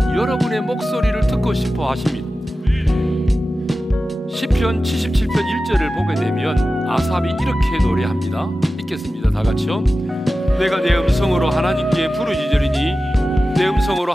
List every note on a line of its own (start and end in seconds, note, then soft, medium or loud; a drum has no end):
0.00 0.37 D#2 medium
0.00 4.53 D3 soft
0.00 0.05 D#3 medium
0.00 1.24 F#3 medium
0.00 1.24 A#3 medium
0.00 1.25 B3 medium
0.00 0.02 F#4 medium
0.00 1.11 F#4 medium
0.00 0.81 F#5 loud
0.00 closed hi-hat medium
0.05 1.13 D#3 medium
0.40 snare loud
0.40 closed hi-hat medium
0.81 1.59 D#5 medium
0.81 closed hi-hat medium
1.03 kick medium
1.22 2.42 B1 loud
1.22 2.70 D#3 medium
1.22 2.70 F#3 medium
1.22 2.71 A#3 medium
1.22 2.71 B3 medium
1.22 1.31 F#4 medium
1.22 kick medium
1.22 closed hi-hat medium
1.32 2.75 G#4 medium
1.64 snare soft
1.64 closed hi-hat medium
2.05 snare loud
2.05 closed hi-hat medium
2.47 muted fingered electric bass stroke soft
2.47 closed hi-hat medium
2.67 3.87 D#2 medium
2.67 kick medium
2.86 3.23 D#3 medium
2.86 3.24 F#3 medium
2.86 3.24 A#3 medium
2.86 3.25 B3 medium
2.86 3.25 F#4 medium
2.86 kick medium
2.86 closed hi-hat medium
3.28 kick medium
3.28 closed hi-hat medium
3.69 3.91 F#4 medium
3.69 3.91 A#4 medium
3.69 snare loud
3.69 closed hi-hat medium
3.90 4.31 A#4 medium
3.90 4.31 C#5 medium
3.90 kick medium
4.10 closed hi-hat medium
4.33 4.72 B4 soft
4.33 4.72 D#5 medium
4.50 5.71 E2 medium
4.50 5.98 E3 medium
4.50 5.99 G#3 medium
4.50 5.99 B3 medium
4.50 5.99 C#4 medium
4.50 6.00 F#4 medium
4.50 kick medium
4.50 closed hi-hat medium
4.92 snare soft
4.92 closed hi-hat medium
5.15 kick medium
5.29 5.36 B5 medium
5.34 5.73 A#5 loud
5.34 snare loud
5.34 closed hi-hat medium
5.74 6.12 G#5 medium
5.74 muted fingered electric bass stroke soft
5.74 kick medium
5.74 closed hi-hat soft
5.99 6.94 G#2 medium
6.14 6.52 E3 medium
6.14 6.52 G#3 medium
6.14 6.52 B3 medium
6.14 6.53 C#4 medium
6.14 6.53 F#4 medium
6.14 6.96 F#5 medium
6.14 closed hi-hat medium
6.55 7.66 E3 medium
6.55 7.67 G#3 medium
6.55 7.67 B3 medium
6.55 7.68 C#4 medium
6.55 7.68 F#4 medium
6.55 kick medium
6.55 closed hi-hat medium
6.96 7.32 E2 medium
6.96 7.40 E5 medium
6.96 snare loud
6.96 closed hi-hat medium
7.38 7.58 C#2 medium
7.38 8.21 B5 loud
7.38 closed hi-hat medium
7.61 kick medium
7.61 snare soft
7.79 8.99 F#2 medium
7.79 9.27 E3 medium
7.79 9.27 F#3 medium
7.79 9.27 B3 medium
7.79 9.28 C#4 medium
7.79 9.28 F#4 medium
7.79 kick medium
7.79 closed hi-hat medium
8.21 closed hi-hat medium
8.62 snare loud
8.62 closed hi-hat medium
9.04 muted fingered electric bass stroke soft
9.04 closed hi-hat soft
9.24 10.45 G#2 medium
9.24 kick medium
9.44 9.81 E3 medium
9.44 9.81 F#3 medium
9.44 9.82 B3 medium
9.44 9.82 C#4 medium
9.44 9.82 F#4 medium
9.44 kick medium
9.44 closed hi-hat medium
9.86 kick medium
9.86 closed hi-hat medium
10.09 10.48 D#5 medium
10.09 10.48 F#5 medium
10.27 11.12 C#5 medium
10.27 snare medium
10.27 closed hi-hat medium
10.48 10.68 B4 soft
10.48 10.67 D#5 medium
10.48 kick medium
10.68 10.90 A#4 soft
10.68 10.90 C#5 medium
10.68 closed hi-hat soft
10.90 11.30 G#4 medium
10.90 11.30 B4 medium
10.90 kick medium
11.08 12.28 B1 medium
11.08 12.56 D#3 medium
11.08 12.56 G#3 medium
11.08 12.56 B3 medium
11.08 12.57 C#4 medium
11.08 12.57 F#4 medium
11.08 12.76 D#5 loud
11.08 kick loud
11.08 closed hi-hat medium
11.50 snare soft
11.50 closed hi-hat medium
11.92 snare loud
11.92 closed hi-hat medium
12.34 muted fingered electric bass stroke soft
12.34 closed hi-hat medium
12.53 13.73 C#2 medium
12.53 kick medium
12.74 13.58 F#5 medium
12.74 closed hi-hat medium
13.14 13.98 D#3 medium
13.14 13.98 G#3 medium
13.14 13.98 B3 medium
13.14 13.98 C#4 medium
13.14 13.98 F#4 medium
13.14 kick loud
13.14 closed hi-hat medium
13.37 kick medium
13.55 13.98 G#5 loud
13.55 snare loud
13.55 closed hi-hat medium
13.77 kick medium